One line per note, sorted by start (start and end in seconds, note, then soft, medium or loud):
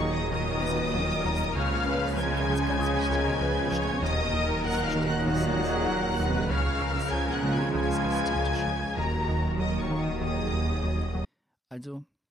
0.00 1.57 D#1 loud
0.00 1.52 D#2 medium
0.00 1.38 A#2 loud
0.00 1.55 A#2 loud
0.00 2.17 A#2 medium
0.00 1.51 D#3 loud
0.00 0.20 D#3 medium
0.00 1.38 F#3 loud
0.00 1.55 F#3 loud
0.00 0.19 A#3 medium
0.00 1.55 D#4 loud
0.00 1.56 D#4 medium
0.00 0.32 G#4 loud
0.00 0.10 C#5 loud
0.00 1.55 D#5 medium
0.00 1.58 F5 medium
0.00 0.12 C#6 loud
0.10 0.30 D#5 loud
0.10 0.31 D#6 loud
0.31 0.50 D#2 loud
0.31 0.50 D#3 loud
0.31 0.62 A#4 loud
0.31 1.53 D#5 loud
0.31 1.53 D#6 loud
0.63 0.81 D#2 medium
0.63 0.94 B4 loud
0.93 1.12 D#2 medium
0.93 1.12 F#3 medium
0.93 1.54 A#4 loud
1.25 1.43 D#2 medium
1.25 1.43 F#3 medium
1.25 3.07 A#5 medium
1.55 3.99 C#2 medium
1.55 4.04 C#2 loud
1.55 1.75 C#2 loud
1.55 3.99 C#3 loud
1.55 1.74 C#3 loud
1.55 3.99 C#3 loud
1.55 3.99 F3 loud
1.55 4.03 F3 loud
1.55 4.03 G#3 loud
1.55 3.85 C#4 loud
1.55 4.03 F4 medium
1.55 1.86 C#5 loud
1.55 4.03 C#5 loud
1.55 2.17 F5 loud
1.55 2.16 F6 loud
1.86 2.06 C#2 medium
1.86 2.05 C#4 medium
1.86 2.16 B4 loud
2.17 2.36 C#2 medium
2.17 2.36 F3 medium
2.17 3.85 G#3 loud
2.17 2.48 A#4 loud
2.17 4.03 G#5 loud
2.17 3.99 G#6 loud
2.48 2.67 C#3 medium
2.48 2.66 G#3 medium
2.48 2.78 G#4 loud
2.79 2.98 C#2 loud
2.79 2.97 C#3 loud
2.79 3.09 G#4 loud
2.79 4.61 D#6 medium
3.10 3.29 C#2 medium
3.10 3.41 A#4 loud
3.41 3.59 C#2 medium
3.41 3.59 F3 medium
3.41 3.72 B4 loud
3.72 3.90 C#2 medium
3.72 3.90 F3 medium
3.72 4.02 C#5 loud
4.02 6.52 D#1 loud
4.02 4.21 D#2 loud
4.02 6.46 D#2 loud
4.02 6.46 A#2 loud
4.02 6.51 A#2 medium
4.02 4.21 D#3 loud
4.02 6.46 D#3 loud
4.02 6.46 F#3 loud
4.02 6.50 F#3 loud
4.02 6.46 D#4 loud
4.02 6.51 D#4 medium
4.02 5.26 A#4 loud
4.02 4.63 D#5 loud
4.02 6.51 D#5 loud
4.02 4.64 D#6 loud
4.33 4.52 D#2 medium
4.33 4.52 D#4 medium
4.64 4.83 D#2 medium
4.64 4.83 F#3 medium
4.64 4.85 F#5 loud
4.64 4.85 F#6 loud
4.84 5.05 F5 loud
4.84 5.06 F6 loud
4.95 5.14 D#3 medium
4.95 5.14 A#3 medium
5.05 5.24 F#5 loud
5.05 5.25 F#6 loud
5.26 5.45 D#2 loud
5.26 5.45 D#3 loud
5.26 5.57 F#4 loud
5.26 6.47 F#5 loud
5.26 6.48 F#6 loud
5.57 5.76 D#2 medium
5.57 5.88 G#4 loud
5.88 6.07 D#2 medium
5.88 6.07 F#3 medium
5.88 6.19 A#4 loud
6.19 6.38 D#2 medium
6.19 6.38 F#3 medium
6.19 6.50 B4 loud
6.49 8.97 C#2 loud
6.49 8.99 C#2 medium
6.49 6.69 C#2 loud
6.49 8.80 C#3 loud
6.49 6.69 C#3 loud
6.49 8.98 C#3 loud
6.49 8.80 F3 loud
6.49 8.98 F3 medium
6.49 8.93 G#3 loud
6.49 8.98 G#3 medium
6.49 8.93 F4 loud
6.49 8.98 F4 medium
6.49 6.81 C#5 loud
6.49 8.98 C#5 medium
6.49 7.10 F5 loud
6.49 7.11 F6 loud
6.81 7.00 C#2 medium
6.81 7.00 C#4 medium
6.81 7.74 A#4 loud
7.11 7.31 C#2 medium
7.11 7.31 F3 medium
7.11 7.32 G#5 loud
7.11 7.33 G#6 loud
7.31 7.53 F#5 loud
7.31 7.54 F#6 loud
7.43 7.62 C#3 medium
7.43 7.61 G#3 medium
7.52 7.72 G#5 loud
7.52 7.73 G#6 loud
7.73 7.93 C#2 loud
7.73 7.92 C#3 loud
7.73 8.05 G#4 medium
7.73 8.95 G#5 loud
7.73 8.96 G#6 loud
8.05 8.24 C#2 medium
8.05 8.36 B4 loud
8.36 8.54 C#2 medium
8.36 8.54 F3 medium
8.36 8.67 A#4 medium
8.67 8.85 C#2 medium
8.67 8.85 F3 medium
8.67 8.98 G#4 medium
8.97 11.25 D#1 medium
8.97 9.16 D#2 loud
8.97 11.25 D#2 medium
8.97 11.25 A#2 loud
8.97 11.25 D#3 loud
8.97 11.25 D#3 medium
8.97 9.16 D#3 loud
8.97 11.25 D#3 medium
8.97 11.25 F#3 loud
8.97 11.25 F#3 medium
8.97 11.25 F#4 loud
8.97 9.58 F#4 medium
8.97 11.25 F#4 medium
8.97 9.59 A#4 loud
8.97 11.25 A#4 medium
8.97 9.58 A#5 loud
9.29 9.47 D#2 medium
9.29 9.47 D#4 medium
9.59 9.78 D#2 medium
9.59 9.78 F#3 medium
9.59 10.21 A#4 medium
9.59 9.80 D#5 loud
9.59 9.80 D#6 loud
9.80 10.00 C#5 medium
9.80 10.01 C#6 medium
9.90 10.09 D#3 medium
9.90 10.09 A#3 medium
10.00 10.20 D#5 medium
10.00 10.19 D#6 medium
10.21 10.40 D#2 loud
10.21 10.40 D#3 loud
10.21 11.25 G#4 medium
10.21 11.25 D#5 medium
10.21 11.25 D#6 loud
10.53 10.71 D#2 medium
10.83 11.02 D#2 medium
10.83 11.02 F#3 medium
11.14 11.25 D#2 medium
11.14 11.25 F#3 medium